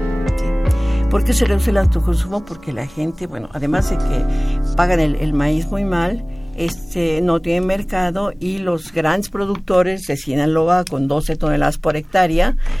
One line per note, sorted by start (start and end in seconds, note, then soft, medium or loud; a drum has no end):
0.00 0.24 D1 loud
0.00 0.63 E3 medium
0.00 0.69 F3 soft
0.00 0.67 G3 soft
0.00 0.68 C4 medium
0.00 0.29 E4 medium
0.00 0.69 G4 medium
0.00 0.68 G#4 medium
0.00 0.28 A4 medium
0.00 0.69 E5 medium
0.26 0.65 D1 loud
0.26 0.65 E4 medium
0.26 0.63 C5 medium
0.26 kick medium
0.26 closed hi-hat medium
0.65 1.46 A1 loud
0.65 1.79 G3 medium
0.65 1.80 A#3 soft
0.65 1.80 C#4 medium
0.65 1.80 E4 medium
0.65 1.79 C#5 medium
0.65 kick loud
1.45 1.66 C#2 loud
1.45 finger snap loud
1.65 1.83 A1 loud
1.84 2.21 A1 loud
1.84 kick medium
3.72 8.33 D3 medium
3.72 8.35 C4 medium
3.78 7.66 D1 loud
3.78 8.36 F4 medium
3.78 8.38 G4 medium
3.78 kick medium
3.78 crash medium
3.85 8.39 E5 medium